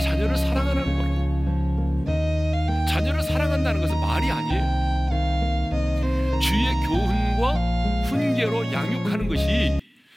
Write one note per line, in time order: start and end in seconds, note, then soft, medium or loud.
0.00 0.79 C#2 loud
0.00 0.85 C#3 medium
0.00 0.25 F3 medium
0.00 0.56 G#3 medium
0.00 1.16 C#4 medium
0.00 0.58 D#5 medium
0.26 1.45 F3 medium
0.56 1.77 A#3 medium
0.56 1.17 C#5 medium
0.86 2.00 C#2 medium
0.86 2.14 C#3 medium
1.17 2.14 F4 medium
1.47 2.07 F3 medium
1.77 2.68 A#3 medium
2.07 3.22 D#2 medium
2.07 3.28 D#3 medium
2.07 2.55 D#5 medium
2.53 2.70 F5 medium
2.68 2.98 A#3 medium
2.68 2.99 G5 loud
2.98 3.89 A#3 medium
2.98 3.91 D#5 medium
3.29 4.21 D#2 medium
3.29 5.11 D#3 medium
3.59 4.56 C#4 medium
3.89 4.19 A#3 medium
3.89 4.52 A#5 medium
4.20 4.30 A#1 medium
4.20 5.41 A#3 medium
4.50 5.64 C2 loud
4.50 5.70 C3 medium
4.50 5.13 G5 loud
5.11 6.31 D#3 medium
5.11 5.72 F5 loud
5.42 6.62 A#3 medium
5.71 6.85 C2 medium
5.71 6.92 C3 medium
5.71 6.04 D#5 medium
6.01 6.99 C4 medium
6.01 6.34 C5 medium
6.32 6.99 D#3 medium
6.32 6.96 A#5 medium
6.63 7.83 A#3 medium
6.93 8.07 A#1 loud
6.93 8.12 A#2 medium
6.93 7.57 G5 medium
7.53 8.74 F3 medium
7.53 8.15 F5 loud
7.84 9.04 G#3 medium
8.14 9.34 A#2 medium
8.14 8.48 D#5 medium
8.44 9.80 C#4 medium
8.44 9.06 C#5 medium
8.74 9.80 F3 medium
9.05 9.80 G#3 medium
9.20 9.31 F1 medium
9.34 9.80 C#2 loud
9.34 9.80 C#3 medium
9.34 9.80 D#5 medium